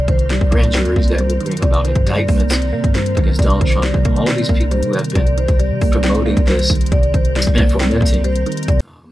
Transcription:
0.00 0.96 C3 medium
0.00 6.88 D#3 medium
0.00 6.88 C4 medium
0.00 6.88 A#4 medium
0.08 0.40 C2 loud
0.08 1.18 D#3 medium
0.08 0.25 C5 medium
0.08 kick loud
0.08 closed hi-hat medium
0.19 closed hi-hat medium
0.30 1.17 G3 loud
0.30 1.14 D5 medium
0.30 snare loud
0.30 closed hi-hat medium
0.41 0.87 C2 loud
0.41 kick loud
0.52 0.95 A#3 medium
0.52 kick loud
0.52 closed hi-hat medium
0.63 closed hi-hat medium
0.74 1.85 C4 loud
0.74 snare loud
0.74 closed hi-hat medium
0.85 0.96 D#2 loud
0.85 closed hi-hat medium
0.96 1.39 C2 loud
0.96 2.07 A#3 medium
0.96 kick medium
1.08 closed hi-hat medium
1.18 2.05 G3 medium
1.18 1.36 C5 medium
1.18 closed hi-hat medium
1.30 closed hi-hat medium
1.40 1.84 D#3 medium
1.40 closed hi-hat medium
1.46 closed hi-hat medium
1.51 closed hi-hat medium
1.57 closed hi-hat medium
1.62 1.94 C2 loud
1.62 2.73 C3 medium
1.62 1.79 D5 loud
1.62 kick loud
1.62 closed hi-hat medium
1.74 closed hi-hat medium
1.84 2.95 D#3 medium
1.84 2.02 C5 medium
1.84 closed hi-hat medium
1.95 2.27 G2 loud
1.95 kick loud
1.95 closed hi-hat medium
2.06 2.94 G3 medium
2.06 2.91 D5 medium
2.06 closed hi-hat medium
2.28 2.74 C2 loud
2.28 2.72 A#3 medium
2.28 kick loud
2.28 open hi-hat medium
2.40 closed hi-hat medium
2.51 3.39 C4 loud
2.51 snare loud
2.51 closed hi-hat medium
2.62 closed hi-hat medium
2.73 2.83 C3 loud
2.73 3.39 A#3 medium
2.84 3.16 G2 loud
2.84 kick loud
2.84 closed hi-hat medium
2.95 3.39 G3 medium
2.95 3.12 C5 medium
2.95 snare loud
2.95 closed hi-hat medium
3.06 closed hi-hat medium
3.17 3.38 C2 loud
3.17 3.39 D#3 medium
3.17 kick loud
3.17 closed hi-hat medium
3.39 3.60 C2 loud
3.39 4.49 C3 medium
3.39 8.64 G4 medium
3.39 3.56 D5 loud
3.39 kick loud
3.39 closed hi-hat medium
3.50 closed hi-hat medium
3.61 3.93 C2 loud
3.61 4.71 D#3 medium
3.61 3.78 C5 medium
3.61 kick loud
3.61 closed hi-hat medium
3.72 closed hi-hat medium
3.83 4.70 G3 medium
3.83 4.67 D5 medium
3.83 snare loud
3.83 closed hi-hat medium
3.94 4.47 C3 loud
3.94 kick loud
4.05 4.48 A#3 medium
4.05 kick loud
4.05 closed hi-hat medium
4.16 closed hi-hat medium
4.27 5.37 C4 loud
4.27 snare loud
4.27 closed hi-hat medium
4.38 closed hi-hat medium
4.49 4.84 C2 loud
4.49 5.60 A#3 medium
4.49 kick medium
4.61 closed hi-hat medium
4.71 5.58 G3 medium
4.71 4.88 C5 medium
4.71 closed hi-hat medium
4.82 5.14 C3 loud
4.82 closed hi-hat medium
4.93 5.36 D#3 medium
4.93 closed hi-hat medium
4.99 closed hi-hat medium
5.04 closed hi-hat medium
5.10 closed hi-hat medium
5.15 5.47 C2 loud
5.15 6.26 C3 loud
5.15 5.33 D5 loud
5.15 kick loud
5.15 closed hi-hat medium
5.27 closed hi-hat medium
5.38 6.48 D#3 medium
5.38 5.55 C5 medium
5.38 closed hi-hat medium
5.48 5.72 C2 loud
5.48 kick loud
5.48 closed hi-hat medium
5.59 6.46 G3 medium
5.59 6.44 D5 medium
5.59 closed hi-hat medium
5.71 5.81 C3 loud
5.81 6.35 C2 loud
5.81 6.24 A#3 medium
5.81 kick loud
5.81 open hi-hat medium
5.93 closed hi-hat medium
6.03 6.92 C4 loud
6.03 snare loud
6.03 closed hi-hat medium
6.15 closed hi-hat medium
6.26 6.92 A#3 medium
6.37 6.69 C2 loud
6.37 kick loud
6.37 closed hi-hat medium
6.47 6.92 G3 medium
6.47 6.65 C5 medium
6.47 snare loud
6.47 closed hi-hat medium
6.59 closed hi-hat medium
6.70 6.91 C2 loud
6.70 6.92 D#3 medium
6.70 kick loud
6.70 closed hi-hat medium
6.75 closed hi-hat medium
6.81 closed hi-hat medium
6.86 closed hi-hat medium
6.92 7.13 C2 loud
6.92 8.02 C3 medium
6.92 8.81 D#3 medium
6.92 8.81 C4 medium
6.92 8.81 A#4 medium
6.92 7.09 D5 loud
6.92 kick loud
6.92 closed hi-hat medium
7.03 closed hi-hat medium
7.14 7.46 C2 loud
7.14 8.24 D#3 medium
7.14 7.31 C5 medium
7.14 kick loud
7.14 closed hi-hat medium
7.25 closed hi-hat medium
7.36 8.23 G3 loud
7.36 8.20 D5 medium
7.36 snare medium
7.36 closed hi-hat medium
7.47 7.93 C2 loud
7.47 kick loud
7.58 8.01 A#3 medium
7.58 kick loud
7.58 closed hi-hat medium
7.69 closed hi-hat medium
7.80 8.81 C4 loud
7.80 snare loud
7.80 closed hi-hat medium
7.91 8.02 D#2 loud
7.91 closed hi-hat medium
8.02 8.44 C2 loud
8.02 8.81 A#3 medium
8.02 kick medium
8.14 closed hi-hat medium
8.24 8.81 G3 medium
8.24 8.41 C5 medium
8.24 closed hi-hat medium
8.36 closed hi-hat medium
8.46 8.81 D#3 medium
8.46 closed hi-hat medium
8.52 closed hi-hat medium
8.57 closed hi-hat medium
8.63 closed hi-hat medium
8.68 8.81 C2 loud
8.68 8.81 C3 loud
8.68 8.81 D5 loud
8.68 kick loud
8.68 closed hi-hat medium

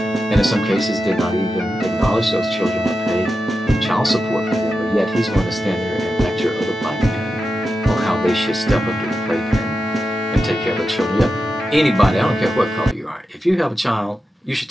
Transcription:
0.00 12.91 A2 medium
0.00 8.48 A3 medium
0.00 0.34 C#5 medium
0.15 snare medium
0.34 0.55 B4 loud
0.34 concert bass drum medium
0.34 snare loud
0.55 0.72 C#5 loud
0.72 0.76 F#5 loud
0.76 1.12 E5 loud
0.76 snare medium
1.12 1.18 A5 medium
1.18 1.60 G5 medium
1.18 snare loud
1.60 1.81 F#5 medium
1.81 3.25 E5 loud
1.81 snare medium
2.02 concert bass drum medium
2.02 snare loud
2.44 snare soft
2.65 snare medium
2.86 snare medium
3.06 snare medium
3.25 3.67 D5 loud
3.25 snare medium
3.48 snare medium
3.67 3.85 C#5 loud
3.67 concert bass drum medium
3.67 snare loud
3.85 4.06 D5 medium
3.85 3.89 E5 medium
4.06 4.47 E5 medium
4.06 4.09 F#5 medium
4.10 snare medium
4.47 4.51 F#5 loud
4.51 4.71 E5 loud
4.51 snare medium
4.71 5.13 D5 medium
5.13 5.27 C#5 medium
5.13 snare medium
5.27 5.34 B4 medium
5.34 7.02 A4 loud
5.34 concert bass drum medium
5.34 snare medium
5.57 snare soft
5.78 snare soft
5.98 snare medium
6.19 concert bass drum soft
6.19 snare loud
6.40 snare medium
6.61 snare medium
6.81 snare medium
7.02 7.39 B3 medium
7.02 concert bass drum medium
7.02 snare loud
7.39 7.64 C#4 medium
7.39 7.43 E4 medium
7.44 snare soft
7.64 7.84 E4 medium
7.64 snare medium
7.84 8.26 D4 medium
7.84 concert bass drum medium
7.84 snare medium
8.26 8.48 C#4 medium
8.26 snare medium
8.48 8.68 A3 medium
8.68 9.04 C#4 loud
8.68 concert bass drum medium
8.68 snare loud
8.90 snare soft
9.04 9.09 E4 medium
9.09 9.26 C#4 medium
9.09 snare medium
9.26 9.51 B3 medium
9.26 9.30 E4 medium
9.32 snare soft
9.51 10.35 C#4 medium
9.51 concert bass drum soft
9.51 snare medium
9.95 snare medium
10.35 10.77 F#4 loud
10.35 concert bass drum medium
10.35 snare medium
10.77 10.88 E4 loud
10.77 snare soft
10.88 10.99 E4 medium
10.88 10.91 F#4 medium
10.99 11.61 D4 medium
10.99 snare medium
11.20 concert bass drum medium
11.20 snare loud
11.61 11.68 C#4 medium
11.68 11.75 B3 medium
11.75 12.03 C#4 medium
12.03 12.91 A3 medium
12.03 concert bass drum medium
12.03 snare loud
12.23 snare soft
12.44 snare medium
12.65 snare soft
12.86 concert bass drum medium
12.86 snare medium

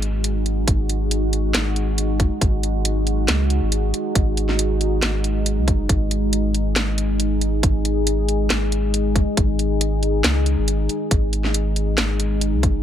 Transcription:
0.00 0.66 G#1 medium
0.00 12.82 G#3 medium
0.00 12.82 D#4 medium
0.00 5.88 F#4 medium
0.00 closed hi-hat soft
0.24 closed hi-hat medium
0.46 closed hi-hat soft
0.67 1.53 G#1 medium
0.67 kick loud
0.67 closed hi-hat medium
0.89 closed hi-hat medium
1.11 closed hi-hat medium
1.33 closed hi-hat medium
1.54 2.21 G#1 medium
1.54 snare loud
1.54 closed hi-hat medium
1.76 closed hi-hat soft
1.98 closed hi-hat medium
2.20 2.30 F#1 medium
2.20 kick loud
2.20 closed hi-hat medium
2.41 3.27 G#1 loud
2.41 kick loud
2.41 closed hi-hat medium
2.63 closed hi-hat medium
2.85 closed hi-hat medium
3.07 closed hi-hat soft
3.28 3.60 C#2 loud
3.28 snare loud
3.28 closed hi-hat medium
3.50 closed hi-hat medium
3.62 3.92 G#1 loud
3.72 closed hi-hat medium
3.94 closed hi-hat medium
4.15 5.01 G#1 medium
4.15 kick loud
4.15 closed hi-hat medium
4.37 closed hi-hat medium
4.49 snare soft
4.59 closed hi-hat medium
4.81 closed hi-hat medium
5.02 5.59 G#1 medium
5.02 snare loud
5.02 closed hi-hat medium
5.24 closed hi-hat medium
5.46 closed hi-hat medium
5.58 5.69 C#2 loud
5.68 5.88 F#1 loud
5.68 kick medium
5.68 closed hi-hat medium
5.89 7.62 G#1 medium
5.89 12.82 G#4 medium
5.89 kick loud
5.89 closed hi-hat medium
6.11 closed hi-hat medium
6.33 closed hi-hat medium
6.55 closed hi-hat medium
6.76 snare loud
6.76 closed hi-hat medium
6.98 closed hi-hat medium
7.20 closed hi-hat medium
7.41 closed hi-hat medium
7.63 8.49 G#1 medium
7.63 kick loud
7.63 closed hi-hat medium
7.85 closed hi-hat medium
8.07 closed hi-hat medium
8.29 closed hi-hat medium
8.50 9.17 G#1 medium
8.50 snare loud
8.50 closed hi-hat medium
8.72 closed hi-hat medium
8.94 closed hi-hat medium
9.16 9.26 F#1 loud
9.16 kick loud
9.16 closed hi-hat medium
9.37 10.23 G#1 loud
9.37 kick loud
9.37 closed hi-hat medium
9.59 closed hi-hat medium
9.81 closed hi-hat medium
10.03 closed hi-hat soft
10.24 10.56 C#2 medium
10.24 snare loud
10.24 closed hi-hat medium
10.46 closed hi-hat medium
10.58 10.88 G#1 loud
10.68 closed hi-hat medium
10.89 closed hi-hat soft
11.11 11.97 G#1 medium
11.11 kick loud
11.11 closed hi-hat medium
11.33 closed hi-hat soft
11.44 snare soft
11.54 closed hi-hat medium
11.76 closed hi-hat soft
11.98 12.55 G#1 medium
11.98 snare loud
11.98 closed hi-hat medium
12.20 closed hi-hat medium
12.41 closed hi-hat medium
12.53 12.65 C#2 loud
12.63 12.82 F#1 loud
12.63 kick loud
12.63 closed hi-hat medium

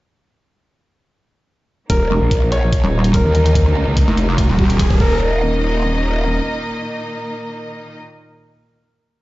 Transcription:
1.90 2.09 D#1 medium
1.90 4.97 D#3 medium
1.90 4.97 A#3 medium
1.90 4.97 D#4 medium
1.90 2.44 A#4 loud
1.90 kick medium
1.90 closed hi-hat medium
1.90 riser medium
2.11 2.20 F1 medium
2.22 2.82 A#1 loud
2.31 kick medium
2.31 closed hi-hat medium
2.52 3.06 C#5 medium
2.52 closed hi-hat medium
2.73 kick medium
2.73 closed hi-hat medium
2.84 3.23 D#1 medium
3.04 closed hi-hat medium
3.14 4.99 A#4 medium
3.14 kick loud
3.14 closed hi-hat medium
3.25 3.68 D#2 medium
3.35 closed hi-hat medium
3.46 closed hi-hat medium
3.55 kick loud
3.55 closed hi-hat medium
3.68 3.85 D2 medium
3.87 4.06 C#2 loud
3.97 kick loud
3.97 closed hi-hat medium
4.08 4.47 F1 loud
4.17 closed hi-hat medium
4.38 kick loud
4.38 closed hi-hat medium
4.49 4.89 D#1 loud
4.59 kick loud
4.70 closed hi-hat medium
4.79 kick loud
4.79 closed hi-hat medium
4.90 5.00 D#1 loud
4.90 kick loud
5.00 6.41 D#1 loud
5.00 7.98 A#2 medium
5.00 7.98 D#3 medium
5.00 7.98 A#3 medium
5.00 7.98 D#4 medium
5.00 7.98 A#4 medium
5.00 7.98 D#5 medium
5.00 kick loud

